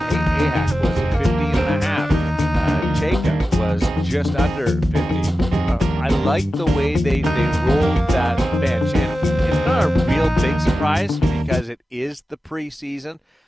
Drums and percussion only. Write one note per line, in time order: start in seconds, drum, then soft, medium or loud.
0.10 snare soft
0.10 closed hi-hat medium
0.10 claves medium
0.10 shekere medium
0.26 kick medium
0.26 closed hi-hat soft
0.39 snare soft
0.39 closed hi-hat medium
0.39 high conga medium
0.39 shekere soft
0.55 snare soft
0.55 closed hi-hat soft
0.55 high conga medium
0.55 claves medium
0.67 closed hi-hat medium
0.67 high conga medium
0.67 shekere medium
0.83 kick medium
0.83 snare medium
0.83 high conga medium
0.96 closed hi-hat medium
0.96 low conga medium
0.96 shekere soft
1.11 kick medium
1.11 closed hi-hat soft
1.11 claves medium
1.24 kick medium
1.24 closed hi-hat medium
1.24 shekere medium
1.53 kick medium
1.53 snare medium
1.53 closed hi-hat medium
1.53 high conga medium
1.53 low conga medium
1.53 claves medium
1.53 shekere soft
1.69 closed hi-hat soft
1.82 closed hi-hat medium
1.82 claves medium
1.82 shekere medium
1.97 snare soft
1.97 closed hi-hat soft
2.11 kick medium
2.11 open hi-hat medium
2.11 high conga medium
2.11 low conga medium
2.11 shekere soft
2.26 closed hi-hat soft
2.39 snare soft
2.39 closed hi-hat medium
2.39 claves medium
2.39 shekere medium
2.55 kick medium
2.55 snare soft
2.68 closed hi-hat medium
2.68 high conga medium
2.68 shekere soft
2.82 high conga medium
2.82 claves medium
2.96 closed hi-hat medium
2.96 high conga medium
2.96 shekere medium
3.12 kick medium
3.12 snare medium
3.24 closed hi-hat soft
3.24 high conga medium
3.24 low conga medium
3.24 shekere soft
3.40 kick medium
3.40 snare soft
3.40 closed hi-hat soft
3.40 claves medium
3.52 kick medium
3.52 closed hi-hat medium
3.52 shekere medium
3.69 closed hi-hat soft
3.69 high conga medium
3.81 kick medium
3.81 snare medium
3.81 closed hi-hat medium
3.81 high conga medium
3.81 low conga medium
3.81 claves medium
3.81 shekere soft
3.97 snare soft
3.97 closed hi-hat soft
4.10 closed hi-hat medium
4.10 claves medium
4.10 shekere medium
4.26 snare soft
4.26 closed hi-hat soft
4.39 kick medium
4.39 open hi-hat medium
4.39 high conga medium
4.39 low conga medium
4.39 shekere soft
4.67 closed hi-hat medium
4.67 claves medium
4.67 shekere medium
4.82 kick medium
4.82 closed hi-hat soft
4.96 snare soft
4.96 closed hi-hat medium
4.96 high conga medium
4.96 shekere soft
5.09 closed hi-hat soft
5.09 high conga medium
5.09 claves medium
5.24 snare soft
5.24 closed hi-hat medium
5.24 high conga medium
5.24 shekere medium
5.40 kick medium
5.40 snare medium
5.53 closed hi-hat medium
5.53 high conga medium
5.53 low conga medium
5.53 shekere soft
5.68 kick medium
5.68 closed hi-hat soft
5.68 claves medium
5.81 kick medium
5.81 snare soft
5.81 closed hi-hat medium
5.81 shekere medium
6.09 kick medium
6.09 snare medium
6.09 closed hi-hat medium
6.09 high conga medium
6.09 claves medium
6.09 shekere soft
6.26 snare soft
6.26 closed hi-hat soft
6.37 closed hi-hat medium
6.37 claves medium
6.37 shekere medium
6.54 snare soft
6.54 closed hi-hat soft
6.67 kick medium
6.67 open hi-hat medium
6.67 high conga medium
6.67 low conga medium
6.67 shekere soft
6.83 closed hi-hat soft
6.95 closed hi-hat medium
6.95 claves medium
6.95 shekere medium
7.11 kick medium
7.24 closed hi-hat medium
7.24 high conga medium
7.24 shekere soft
7.39 snare soft
7.39 high conga medium
7.39 claves medium
7.52 snare soft
7.52 closed hi-hat medium
7.52 high conga medium
7.52 shekere medium
7.67 kick medium
7.67 snare medium
7.67 high conga medium
7.81 snare soft
7.81 closed hi-hat soft
7.81 high conga medium
7.81 low conga medium
7.81 shekere soft
7.96 kick medium
7.96 closed hi-hat soft
7.96 claves medium
8.09 kick medium
8.09 closed hi-hat medium
8.09 shekere medium
8.25 closed hi-hat soft
8.38 kick medium
8.38 snare medium
8.38 closed hi-hat soft
8.38 high conga medium
8.38 low conga medium
8.38 claves medium
8.38 shekere soft
8.54 closed hi-hat soft
8.66 closed hi-hat medium
8.66 claves medium
8.66 shekere medium
8.82 closed hi-hat soft
8.95 kick medium
8.95 open hi-hat medium
8.95 high conga medium
8.95 low conga medium
8.95 shekere soft
9.24 snare soft
9.24 closed hi-hat medium
9.24 claves medium
9.24 shekere medium
9.39 kick medium
9.39 snare soft
9.39 closed hi-hat soft
9.52 snare soft
9.52 closed hi-hat medium
9.52 high conga medium
9.52 shekere soft
9.67 snare soft
9.67 closed hi-hat soft
9.67 high conga medium
9.67 claves medium
9.80 closed hi-hat medium
9.80 high conga medium
9.80 shekere medium
9.96 kick medium
9.96 snare medium
9.96 high conga medium
10.09 closed hi-hat soft
10.09 low conga medium
10.09 shekere soft
10.24 kick medium
10.24 closed hi-hat soft
10.24 claves medium
10.37 kick medium
10.37 closed hi-hat medium
10.37 shekere medium
10.54 high conga medium
10.65 kick medium
10.65 snare medium
10.65 closed hi-hat medium
10.65 high conga medium
10.65 low conga medium
10.65 claves medium
10.65 shekere soft
10.82 closed hi-hat soft
10.94 closed hi-hat medium
10.94 claves medium
10.94 shekere medium
11.10 snare soft
11.10 closed hi-hat soft
11.23 kick medium
11.23 open hi-hat medium
11.23 high conga medium
11.23 low conga medium
11.23 shekere soft
11.38 closed hi-hat soft
11.50 snare soft
11.50 closed hi-hat medium
11.50 claves medium
11.50 shekere medium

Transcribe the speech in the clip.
Hey, Ahac was 15 and a half. Uh, Chayka was just under 15. Uh, I like the way they, they rolled that bench, and it's not a real big surprise because it is the preseason,